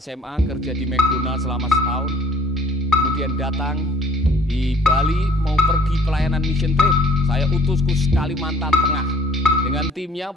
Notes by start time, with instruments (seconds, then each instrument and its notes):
0.38 analog synth bass C#2, tambourine
0.63 tambourine
0.75 tambourine
0.87 tambourine
0.99 high woodblock
1.11 tambourine
1.23 tambourine
1.36 tambourine
1.60 tambourine
1.71 tambourine, high woodblock
1.84 tambourine
2.08 tambourine
2.20 tambourine
2.32 tambourine
2.56 tambourine
2.69 tambourine
2.81 tambourine
2.92 high woodblock
3.05 tambourine
3.17 tambourine
3.29 tambourine
3.53 tambourine
3.65 tambourine
3.77 tambourine
4.02 tambourine
4.14 tambourine
4.25 analog synth bass G#1, tambourine
4.50 tambourine
4.62 tambourine
4.74 tambourine
4.86 high woodblock
4.98 tambourine
5.11 tambourine
5.23 tambourine
5.47 tambourine
5.58 tambourine, high woodblock
5.71 tambourine
5.95 tambourine
6.07 tambourine
6.19 analog synth bass F#1, tambourine
6.43 tambourine
6.56 tambourine
6.68 tambourine
6.79 high woodblock
6.92 tambourine
7.04 tambourine
7.16 tambourine
7.40 tambourine
7.52 tambourine
7.64 tambourine
7.89 tambourine
8.01 tambourine
8.12 analog synth bass C#2, tambourine
8.37 tambourine
8.49 tambourine
8.61 tambourine
8.73 high woodblock
8.85 tambourine
8.97 tambourine
9.10 tambourine
9.34 tambourine
9.45 tambourine, high woodblock
9.58 tambourine
9.82 tambourine